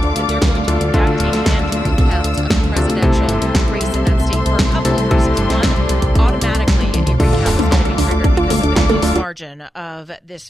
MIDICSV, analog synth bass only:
0, 0, Header, 1, 2, 480
1, 0, Start_track
1, 0, Key_signature, -1, "minor"
1, 0, Tempo, 521739
1, 864, Time_signature, 4, 2, 24, 8
1, 8512, End_track
2, 0, Start_track
2, 0, Title_t, "Analog synth bass"
2, 0, Program_c, 0, 38
2, 24, Note_on_c, 0, 38, 76
2, 118, Note_off_c, 0, 38, 0
2, 143, Note_on_c, 0, 38, 91
2, 238, Note_off_c, 0, 38, 0
2, 263, Note_on_c, 0, 38, 78
2, 358, Note_off_c, 0, 38, 0
2, 382, Note_on_c, 0, 38, 103
2, 477, Note_off_c, 0, 38, 0
2, 504, Note_on_c, 0, 38, 74
2, 598, Note_off_c, 0, 38, 0
2, 623, Note_on_c, 0, 38, 92
2, 717, Note_off_c, 0, 38, 0
2, 744, Note_on_c, 0, 38, 83
2, 838, Note_off_c, 0, 38, 0
2, 863, Note_on_c, 0, 38, 103
2, 957, Note_off_c, 0, 38, 0
2, 983, Note_on_c, 0, 38, 76
2, 1077, Note_off_c, 0, 38, 0
2, 1103, Note_on_c, 0, 26, 93
2, 1197, Note_off_c, 0, 26, 0
2, 1223, Note_on_c, 0, 38, 81
2, 1317, Note_off_c, 0, 38, 0
2, 1342, Note_on_c, 0, 38, 102
2, 1437, Note_off_c, 0, 38, 0
2, 1462, Note_on_c, 0, 38, 79
2, 1557, Note_off_c, 0, 38, 0
2, 1582, Note_on_c, 0, 38, 91
2, 1677, Note_off_c, 0, 38, 0
2, 1702, Note_on_c, 0, 38, 80
2, 1797, Note_off_c, 0, 38, 0
2, 1822, Note_on_c, 0, 36, 106
2, 1917, Note_off_c, 0, 36, 0
2, 1943, Note_on_c, 0, 38, 73
2, 2038, Note_off_c, 0, 38, 0
2, 2063, Note_on_c, 0, 38, 93
2, 2157, Note_off_c, 0, 38, 0
2, 2183, Note_on_c, 0, 38, 77
2, 2277, Note_off_c, 0, 38, 0
2, 2302, Note_on_c, 0, 38, 104
2, 2397, Note_off_c, 0, 38, 0
2, 2422, Note_on_c, 0, 38, 74
2, 2517, Note_off_c, 0, 38, 0
2, 2542, Note_on_c, 0, 38, 93
2, 2637, Note_off_c, 0, 38, 0
2, 2661, Note_on_c, 0, 38, 81
2, 2757, Note_off_c, 0, 38, 0
2, 2783, Note_on_c, 0, 36, 102
2, 2877, Note_off_c, 0, 36, 0
2, 2901, Note_on_c, 0, 36, 75
2, 2997, Note_off_c, 0, 36, 0
2, 3021, Note_on_c, 0, 31, 94
2, 3116, Note_off_c, 0, 31, 0
2, 3141, Note_on_c, 0, 36, 82
2, 3236, Note_off_c, 0, 36, 0
2, 3262, Note_on_c, 0, 36, 104
2, 3357, Note_off_c, 0, 36, 0
2, 3381, Note_on_c, 0, 36, 79
2, 3476, Note_off_c, 0, 36, 0
2, 3502, Note_on_c, 0, 36, 96
2, 3597, Note_off_c, 0, 36, 0
2, 3623, Note_on_c, 0, 36, 85
2, 3717, Note_off_c, 0, 36, 0
2, 3742, Note_on_c, 0, 36, 105
2, 3837, Note_off_c, 0, 36, 0
2, 3862, Note_on_c, 0, 36, 75
2, 3957, Note_off_c, 0, 36, 0
2, 3981, Note_on_c, 0, 36, 91
2, 4077, Note_off_c, 0, 36, 0
2, 4102, Note_on_c, 0, 36, 76
2, 4197, Note_off_c, 0, 36, 0
2, 4222, Note_on_c, 0, 36, 103
2, 4317, Note_off_c, 0, 36, 0
2, 4342, Note_on_c, 0, 36, 75
2, 4437, Note_off_c, 0, 36, 0
2, 4461, Note_on_c, 0, 36, 97
2, 4556, Note_off_c, 0, 36, 0
2, 4582, Note_on_c, 0, 36, 81
2, 4677, Note_off_c, 0, 36, 0
2, 4702, Note_on_c, 0, 36, 101
2, 4797, Note_off_c, 0, 36, 0
2, 4821, Note_on_c, 0, 36, 75
2, 4916, Note_off_c, 0, 36, 0
2, 4941, Note_on_c, 0, 31, 97
2, 5037, Note_off_c, 0, 31, 0
2, 5062, Note_on_c, 0, 36, 82
2, 5157, Note_off_c, 0, 36, 0
2, 5182, Note_on_c, 0, 36, 99
2, 5277, Note_off_c, 0, 36, 0
2, 5302, Note_on_c, 0, 36, 77
2, 5397, Note_off_c, 0, 36, 0
2, 5423, Note_on_c, 0, 36, 95
2, 5517, Note_off_c, 0, 36, 0
2, 5542, Note_on_c, 0, 36, 83
2, 5637, Note_off_c, 0, 36, 0
2, 5661, Note_on_c, 0, 36, 105
2, 5757, Note_off_c, 0, 36, 0
2, 5783, Note_on_c, 0, 36, 74
2, 5877, Note_off_c, 0, 36, 0
2, 5904, Note_on_c, 0, 36, 93
2, 5998, Note_off_c, 0, 36, 0
2, 6022, Note_on_c, 0, 36, 75
2, 6117, Note_off_c, 0, 36, 0
2, 6142, Note_on_c, 0, 36, 105
2, 6237, Note_off_c, 0, 36, 0
2, 6263, Note_on_c, 0, 31, 75
2, 6357, Note_off_c, 0, 31, 0
2, 6383, Note_on_c, 0, 36, 97
2, 6477, Note_off_c, 0, 36, 0
2, 6502, Note_on_c, 0, 36, 83
2, 6597, Note_off_c, 0, 36, 0
2, 6622, Note_on_c, 0, 38, 106
2, 6717, Note_off_c, 0, 38, 0
2, 6743, Note_on_c, 0, 38, 78
2, 6837, Note_off_c, 0, 38, 0
2, 6862, Note_on_c, 0, 26, 96
2, 6957, Note_off_c, 0, 26, 0
2, 6983, Note_on_c, 0, 38, 84
2, 7077, Note_off_c, 0, 38, 0
2, 7102, Note_on_c, 0, 38, 102
2, 7197, Note_off_c, 0, 38, 0
2, 7221, Note_on_c, 0, 38, 79
2, 7317, Note_off_c, 0, 38, 0
2, 7341, Note_on_c, 0, 38, 96
2, 7437, Note_off_c, 0, 38, 0
2, 7462, Note_on_c, 0, 38, 82
2, 7557, Note_off_c, 0, 38, 0
2, 7581, Note_on_c, 0, 36, 109
2, 7677, Note_off_c, 0, 36, 0
2, 7700, Note_on_c, 0, 38, 76
2, 7796, Note_off_c, 0, 38, 0
2, 7822, Note_on_c, 0, 38, 96
2, 7917, Note_off_c, 0, 38, 0
2, 7942, Note_on_c, 0, 38, 79
2, 8037, Note_off_c, 0, 38, 0
2, 8063, Note_on_c, 0, 38, 105
2, 8157, Note_off_c, 0, 38, 0
2, 8182, Note_on_c, 0, 38, 75
2, 8277, Note_off_c, 0, 38, 0
2, 8302, Note_on_c, 0, 38, 98
2, 8397, Note_off_c, 0, 38, 0
2, 8422, Note_on_c, 0, 38, 85
2, 8512, Note_off_c, 0, 38, 0
2, 8512, End_track
0, 0, End_of_file